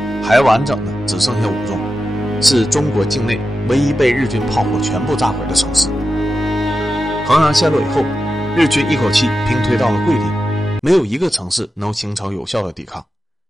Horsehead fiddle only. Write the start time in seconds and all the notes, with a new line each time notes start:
Already playing: D#4
1.25 D#4
1.80 B3
4.40 B3
4.48 A3
4.56 B3
5.48 C#4
6.01 D#4
7.62 C#4
8.13 D#4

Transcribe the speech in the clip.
还完整的只剩下五幢，是中国境内唯一被日军炮火全部炸毁的城市。衡阳陷落以后，日军一口气平推到了桂林，没有一个城市能形成有效的抵抗。